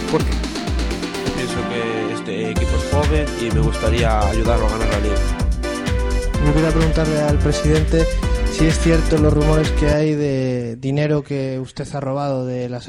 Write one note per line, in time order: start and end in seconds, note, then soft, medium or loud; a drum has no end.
0.00 2.52 F3 medium
0.00 0.65 A3 medium
0.00 0.32 C4 medium
0.00 0.32 F4 medium
0.00 0.32 G4 medium
0.00 2.52 G4 medium
0.00 0.32 A4 medium
0.00 riser medium
0.08 0.19 F4 medium
0.08 snare loud
0.08 closed hi-hat medium
0.08 shaker medium
0.20 kick loud
0.20 snare loud
0.20 closed hi-hat medium
0.20 tambourine medium
0.20 shaker medium
0.32 snare loud
0.32 closed hi-hat medium
0.32 shaker medium
0.43 snare loud
0.43 open hi-hat medium
0.43 shaker medium
0.55 0.66 F5 medium
0.55 snare loud
0.55 closed hi-hat medium
0.55 shaker medium
0.67 0.78 G3 loud
0.67 2.54 B3 medium
0.67 0.94 D4 medium
0.67 0.94 F4 medium
0.67 0.94 G4 medium
0.67 0.94 B4 loud
0.67 kick loud
0.67 snare loud
0.67 closed hi-hat medium
0.67 tambourine soft
0.67 shaker medium
0.79 0.90 B3 medium
0.79 snare loud
0.79 closed hi-hat medium
0.79 shaker medium
0.91 1.02 D4 medium
0.91 snare loud
0.91 open hi-hat medium
0.91 tambourine medium
0.91 shaker medium
1.02 1.38 D4 medium
1.02 1.38 F4 medium
1.02 1.14 F4 medium
1.02 1.38 G4 medium
1.02 1.38 B4 loud
1.02 snare loud
1.02 closed hi-hat medium
1.02 shaker medium
1.14 1.25 G4 medium
1.14 snare loud
1.14 closed hi-hat medium
1.14 tambourine medium
1.14 shaker medium
1.26 1.37 B4 medium
1.26 snare loud
1.26 closed hi-hat medium
1.26 shaker medium
1.38 1.49 D5 loud
1.38 open hi-hat medium
1.38 tambourine soft
1.38 shaker medium
1.49 2.21 D4 medium
1.49 2.21 F4 medium
1.49 2.21 G4 medium
1.49 2.21 D5 loud
1.49 1.61 F5 medium
1.49 closed hi-hat medium
1.49 shaker medium
1.62 1.73 G3 medium
1.73 1.84 B3 medium
1.97 2.08 F4 medium
2.44 2.55 F5 medium
2.56 2.80 D2 loud
2.56 4.43 D3 medium
2.56 2.65 C4 medium
2.56 4.43 C4 medium
2.56 2.65 D4 medium
2.56 2.65 F4 medium
2.56 4.43 F4 medium
2.56 2.65 A4 medium
2.56 2.74 C5 loud
2.56 2.65 C5 medium
2.56 kick loud
2.56 closed hi-hat medium
2.56 crash loud
2.56 shaker medium
2.67 3.12 C4 medium
2.67 3.12 D4 medium
2.67 3.12 F4 medium
2.67 3.12 A4 medium
2.67 3.12 C5 medium
2.67 closed hi-hat medium
2.67 shaker medium
2.80 open hi-hat medium
2.80 shaker medium
2.91 3.00 F2 loud
2.91 3.25 D5 medium
2.91 closed hi-hat soft
2.91 shaker medium
3.03 3.19 D2 loud
3.03 kick loud
3.03 clap loud
3.03 closed hi-hat medium
3.03 shaker medium
3.15 closed hi-hat medium
3.15 shaker medium
3.26 3.98 C4 medium
3.26 3.98 D4 medium
3.26 3.98 F4 medium
3.26 3.98 A4 medium
3.26 3.98 D5 medium
3.26 open hi-hat medium
3.26 shaker medium
3.39 closed hi-hat medium
3.39 shaker medium
3.50 3.67 D3 loud
3.50 kick loud
3.50 closed hi-hat medium
3.50 shaker medium
3.63 closed hi-hat soft
3.63 shaker medium
3.74 3.83 D5 medium
3.74 open hi-hat medium
3.74 shaker soft
3.86 3.94 D2 medium
3.86 closed hi-hat medium
3.86 shaker medium
3.98 4.06 D3 loud
3.98 kick loud
3.98 clap loud
3.98 closed hi-hat medium
3.98 shaker medium
4.10 closed hi-hat medium
4.10 shaker medium
4.21 4.29 D2 medium
4.21 4.30 C5 medium
4.21 open hi-hat medium
4.21 shaker medium
4.33 4.41 F#1 loud
4.33 closed hi-hat medium
4.33 shaker medium
4.45 4.69 G1 loud
4.45 6.32 F3 medium
4.45 4.72 B3 medium
4.45 6.32 B3 medium
4.45 4.72 D4 medium
4.45 4.72 F4 medium
4.45 4.72 G4 medium
4.45 9.93 G4 medium
4.45 4.63 B4 loud
4.45 4.72 B4 medium
4.45 kick loud
4.45 closed hi-hat medium
4.45 shaker medium
4.57 closed hi-hat medium
4.57 shaker medium
4.69 open hi-hat medium
4.69 shaker medium
4.80 4.89 F1 medium
4.80 5.43 B3 medium
4.80 5.43 D4 medium
4.80 5.43 F4 medium
4.80 5.43 G4 medium
4.80 5.43 B4 medium
4.80 5.14 D5 medium
4.80 closed hi-hat medium
4.80 shaker medium
4.92 kick loud
4.92 clap loud
4.92 closed hi-hat medium
4.92 shaker medium
5.04 closed hi-hat medium
5.04 shaker medium
5.16 5.32 G1 medium
5.16 open hi-hat medium
5.16 shaker medium
5.28 closed hi-hat medium
5.28 shaker medium
5.40 5.56 G1 loud
5.40 kick loud
5.40 closed hi-hat medium
5.40 shaker medium
5.52 closed hi-hat medium
5.52 shaker soft
5.63 6.16 B3 medium
5.63 6.16 D4 medium
5.63 6.17 F4 medium
5.63 6.17 G4 medium
5.63 6.17 B4 medium
5.63 5.72 D5 medium
5.63 open hi-hat medium
5.63 shaker medium
5.75 closed hi-hat medium
5.75 shaker medium
5.87 5.95 G2 loud
5.87 6.20 B4 medium
5.87 kick loud
5.87 clap loud
5.87 closed hi-hat medium
5.87 shaker medium
5.99 closed hi-hat medium
5.99 shaker medium
6.11 6.18 G1 loud
6.11 open hi-hat medium
6.11 shaker medium
6.22 6.30 E1 medium
6.22 closed hi-hat medium
6.22 shaker medium
6.34 6.58 F1 loud
6.34 9.93 F3 medium
6.34 6.43 A3 medium
6.34 8.21 A3 medium
6.34 6.43 C4 medium
6.34 6.43 F4 medium
6.34 6.43 G4 medium
6.34 6.43 A4 medium
6.34 6.52 C5 loud
6.34 kick loud
6.34 closed hi-hat medium
6.34 shaker medium
6.46 6.90 A3 medium
6.46 6.90 C4 medium
6.46 6.90 F4 medium
6.46 6.90 G4 medium
6.46 6.91 A4 medium
6.46 closed hi-hat medium
6.46 shaker medium
6.58 open hi-hat medium
6.58 shaker medium
6.69 6.83 G1 loud
6.69 7.03 D5 medium
6.69 closed hi-hat medium
6.69 shaker medium
6.81 6.97 F1 loud
6.81 kick loud
6.81 clap loud
6.81 closed hi-hat medium
6.81 shaker medium
6.93 closed hi-hat medium
6.93 shaker medium
7.05 7.76 A3 medium
7.05 7.76 C4 medium
7.05 7.76 F4 medium
7.05 7.76 G4 medium
7.05 7.76 A4 medium
7.05 open hi-hat medium
7.05 shaker medium
7.17 closed hi-hat medium
7.17 shaker medium
7.28 7.45 F2 loud
7.28 kick loud
7.28 closed hi-hat medium
7.28 shaker medium
7.40 closed hi-hat soft
7.40 shaker soft
7.52 7.61 D5 medium
7.52 open hi-hat medium
7.52 shaker medium
7.64 7.72 C2 loud
7.64 closed hi-hat medium
7.64 shaker medium
7.76 7.84 F2 loud
7.76 kick loud
7.76 clap loud
7.76 closed hi-hat medium
7.76 shaker medium
7.88 closed hi-hat medium
7.88 shaker medium
7.99 8.07 F1 loud
7.99 8.08 C5 medium
7.99 open hi-hat medium
7.99 shaker medium
8.11 8.19 F#1 loud
8.11 closed hi-hat medium
8.11 shaker medium
8.23 8.47 G1 loud
8.23 8.50 B3 medium
8.23 9.93 B3 medium
8.23 8.50 D4 medium
8.23 8.50 F4 medium
8.23 8.50 G4 medium
8.23 8.50 B4 medium
8.23 8.41 B4 loud
8.23 kick loud
8.23 closed hi-hat medium
8.23 shaker medium
8.35 closed hi-hat medium
8.35 shaker medium
8.46 open hi-hat medium
8.46 shaker medium
8.58 8.66 F1 loud
8.58 9.21 B3 medium
8.58 9.21 D4 medium
8.58 9.21 F4 medium
8.58 9.21 G4 medium
8.58 9.21 B4 medium
8.58 8.92 D5 medium
8.58 closed hi-hat medium
8.58 shaker medium
8.70 kick loud
8.70 clap loud
8.70 closed hi-hat medium
8.70 shaker medium
8.82 clap medium
8.82 closed hi-hat medium
8.82 shaker medium
8.94 9.10 G1 loud
8.94 open hi-hat medium
8.94 shaker medium
9.06 closed hi-hat medium
9.06 shaker medium
9.17 9.34 G2 loud
9.17 kick loud
9.17 closed hi-hat medium
9.17 shaker medium
9.29 closed hi-hat medium
9.29 shaker soft
9.41 9.57 G1 medium
9.41 9.93 B3 medium
9.41 9.93 D4 medium
9.41 9.93 F4 medium
9.41 9.93 G4 medium
9.41 9.93 B4 medium
9.41 9.50 D5 medium
9.41 open hi-hat medium
9.41 shaker medium
9.53 closed hi-hat medium
9.53 shaker medium
9.65 9.70 G1 medium
9.65 9.93 B4 medium
9.65 kick loud
9.65 clap loud
9.65 closed hi-hat medium
9.65 shaker medium
9.76 9.90 G1 loud
9.76 closed hi-hat medium
9.76 shaker medium
9.88 9.93 G2 loud
9.88 open hi-hat medium
9.88 shaker medium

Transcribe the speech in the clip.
¿Por qué? Yo pienso que este equipo es joven y me gustaría ayudarlo a ganar la liga. Yo quería preguntarle al presidente si es cierto los rumores que hay de dinero que usted ha robado de las